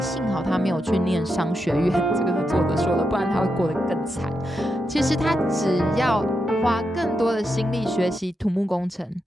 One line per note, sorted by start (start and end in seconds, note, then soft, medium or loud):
0.00 0.39 C2 medium
0.00 0.69 C3 medium
0.00 0.44 C4 medium
0.46 0.73 A#3 medium
0.46 0.74 C4 soft
0.46 0.74 D#4 medium
0.87 1.22 F2 medium
0.87 1.22 A3 medium
1.29 1.56 G3 soft
1.29 1.56 A3 soft
1.29 1.56 D4 soft
1.29 1.56 D#4 soft
1.29 1.56 F4 medium
1.68 2.04 A#1 medium
1.68 1.94 D3 medium
1.68 1.93 D4 medium
1.94 2.34 F3 medium
1.94 2.37 F4 loud
2.10 2.38 G#3 medium
2.10 2.38 A#3 soft
2.10 2.38 C4 soft
2.10 2.34 D4 soft
2.10 2.38 G4 medium
2.36 2.51 D3 medium
2.36 2.51 D4 medium
2.50 2.87 F1 medium
2.50 2.86 F2 medium
2.50 2.77 D#3 medium
2.50 2.78 D#4 medium
2.77 3.04 F3 medium
2.77 3.03 F4 medium
2.92 3.20 G#3 medium
2.92 3.20 A#3 soft
2.92 3.20 C4 soft
2.92 3.20 D4 soft
2.92 3.18 G4 medium
3.19 3.58 G3 medium
3.19 3.57 G4 medium
3.33 3.68 F1 medium
3.33 3.68 F2 medium
3.74 4.02 G#3 medium
3.74 4.02 A#3 medium
3.74 4.02 C4 soft
3.74 4.02 D4 medium
3.74 4.02 G4 medium
4.16 4.51 F1 medium
4.57 4.84 G#3 soft
4.57 4.84 A#3 soft
4.57 4.85 C4 soft
4.57 4.85 D4 soft
4.57 4.85 G4 medium
4.97 5.33 F1 medium
4.97 5.04 C3 medium
4.97 5.03 C4 medium
5.24 5.62 D#3 medium
5.24 5.62 D#4 medium
5.38 5.66 G#3 medium
5.38 5.66 A#3 medium
5.38 5.66 C4 medium
5.38 5.64 D4 medium
5.38 5.66 G4 medium
5.66 5.79 D3 medium
5.66 5.80 D4 medium
5.79 6.14 F1 medium
5.79 6.04 D#3 medium
5.79 6.06 D#4 medium
6.07 6.12 F3 medium
6.07 6.12 F4 medium
6.20 6.45 G3 medium
6.20 6.48 G#3 medium
6.20 6.48 A#3 soft
6.20 6.48 C4 soft
6.20 6.48 D4 soft
6.20 6.48 G4 medium
6.48 6.61 A3 medium
6.48 8.07 A4 medium
6.62 6.97 F2 medium
6.62 6.97 A3 medium
7.02 7.30 G3 medium
7.02 7.30 A3 soft
7.02 7.30 D4 soft
7.02 7.30 D#4 soft
7.02 7.30 F4 medium
7.44 7.79 C2 medium
7.84 8.12 G3 soft
7.84 8.12 A3 soft
7.84 8.12 D4 soft
7.84 8.12 D#4 soft
7.84 8.13 F4 medium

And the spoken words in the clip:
幸好他没有去念商学院，这个是作者说的，不然他会过得更惨。其实他只要。花更多的心力学习土木工程。